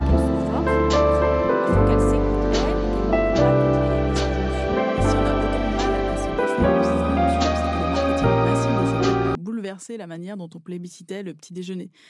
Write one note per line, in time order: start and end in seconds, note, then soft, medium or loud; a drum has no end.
0.00 0.12 G3 medium
0.00 0.10 A#3 medium
0.00 0.11 C#4 soft
0.00 0.11 E4 medium
0.00 0.11 G4 medium
0.00 0.11 A#4 medium
0.09 1.40 D2 medium
0.09 1.71 D3 medium
0.09 3.32 F3 medium
0.09 1.67 F3 soft
0.09 1.71 A3 soft
0.09 1.71 C4 medium
0.09 1.71 E4 medium
0.09 brush sweep soft
0.13 1.74 C4 soft
0.13 1.74 E4 medium
0.67 0.92 A4 medium
0.67 0.93 C5 medium
0.90 1.20 D5 medium
0.90 snare soft
0.90 hi-hat pedal soft
0.96 1.19 A4 medium
1.22 1.46 A4 medium
1.22 1.48 C5 medium
1.44 muted upright bass stroke soft
1.49 1.73 G4 soft
1.49 1.75 B4 medium
1.69 3.31 G1 medium
1.69 3.33 F3 medium
1.69 3.35 A3 soft
1.69 3.33 B3 medium
1.69 brush sweep soft
1.73 3.34 A3 medium
1.73 3.37 B3 soft
1.73 3.33 G4 medium
1.73 3.06 A4 medium
1.78 3.36 D4 medium
1.78 2.81 F4 soft
2.53 3.05 G4 soft
2.53 snare soft
2.53 hi-hat pedal soft
2.83 3.24 F4 soft
3.08 3.50 E4 soft
3.13 3.36 E5 medium
3.32 4.66 C2 medium
3.32 6.59 E3 soft
3.32 4.68 G3 soft
3.32 6.56 G4 medium
3.32 6.56 D5 medium
3.32 6.56 E5 medium
3.32 6.56 G5 medium
3.32 brush sweep soft
3.32 snare soft
3.38 5.03 D4 medium
3.38 4.96 G4 medium
3.38 4.97 B4 medium
3.38 4.14 D5 medium
4.16 snare soft
4.16 hi-hat pedal soft
4.69 6.59 G3 soft
4.69 6.60 A3 soft
4.69 6.61 C4 soft
4.69 muted upright bass stroke soft
4.77 4.99 C5 medium
4.98 6.29 G1 medium
4.98 brush sweep soft
5.04 6.59 D4 soft
5.04 6.59 E4 soft
5.04 5.84 A4 medium
5.79 snare soft
5.79 hi-hat pedal soft
5.85 6.32 G4 medium
6.32 muted upright bass stroke soft
6.39 6.63 B4 medium
6.58 8.18 D#2 medium
6.58 9.35 F3 soft
6.58 9.35 G3 soft
6.58 9.35 A#3 soft
6.58 9.35 C#4 medium
6.58 9.35 G5 medium
6.58 9.35 D#6 medium
6.58 brush sweep soft
6.63 8.24 C#4 medium
6.63 8.21 F4 medium
6.63 8.21 G4 medium
6.63 7.12 C#5 medium
7.17 7.43 F5 medium
7.40 snare soft
7.40 hi-hat pedal soft
7.45 7.93 D#5 medium
7.95 8.21 C#5 medium
7.95 snare soft
8.22 9.35 A#1 medium
8.22 9.03 G4 medium
8.22 9.01 A#4 medium
8.22 brush sweep soft
8.26 9.35 C#4 medium
9.00 9.04 F#4 medium
9.00 snare soft
9.00 hi-hat pedal soft
9.05 9.35 G4 medium